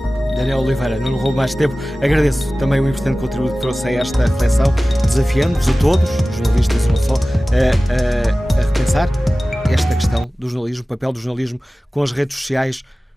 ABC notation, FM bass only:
X:1
M:4/4
L:1/16
Q:1/4=117
K:Bbm
V:1 name="FM bass" clef=bass
A,,,16 | A,,,16 | B,,, z B,,,8 z F,,,3 E,, z | z2 B,,,6 D,,2 B,,, F,,,4- F,,, |
A,,, z A,,,8 z E,,3 C,, z |]